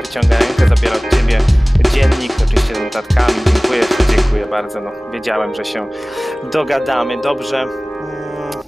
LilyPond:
<<
  \new Staff \with { instrumentName = "Digital synth lead" } { \time 4/4 \key aes \major \tempo 4 = 167 r1 | r1 | r1 | r2 r8. bes'16 bes'16 r8. |
r4 bes'8 r4 r16 c''4~ c''16~ | c''16 r2. r8. | }
  \new Staff \with { instrumentName = "Tonewheel organ" } { \time 4/4 \key aes \major r4. <ees' g' aes' c''>16 r4 <ees' g' aes' c''>8 r8. | r4. <ees' g' aes' c''>16 r4. r16 <ees' g' aes' c''>8 | r2 r8. <ees' g' aes' c''>8 r8. | <ees' g' aes' c''>1~ |
<ees' g' aes' c''>1 | <ees' g' aes' c''>1 | }
  \new Staff \with { instrumentName = "808-style bass" } { \clef bass \time 4/4 \key aes \major r4. c,8 r4 f,,4 | f,,4. c,8 r8 ees,,8 f,,8 r8 | r4. c,8 r4 f,,4 | r1 |
r1 | r1 | }
  \new DrumStaff \with { instrumentName = "Drums" } \drummode { \time 4/4 hh8 <hh bd>16 sn16 <hh sn>16 sn16 hh16 bd16 hh16 sn16 <hh sn>8 <hh sn>8 hh16 sn16 | <hh bd>8 hh16 bd16 <hh sn>16 sn16 hh16 sn16 hho16 sn16 hh16 hh16 <hh sn>8 hh8 | hh8 <hh bd>16 sn16 <hh sn>16 sn16 <hh sn>16 <hh sn>16 <hh sn>16 sn16 <hh sn>16 <hh sn>16 <hh sn>16 <hh sn>16 <hh sn>8 | r4 r4 r4 r4 |
r4 r4 r4 r4 | r4 r4 r4 r4 | }
>>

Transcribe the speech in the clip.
wyciąga rękę, zabiera od ciebie dziennik, oczywiście z notatkami. Dziękuję, dziękuję bardzo. No, wiedziałem, że się dogadamy. Dobrze. Mm,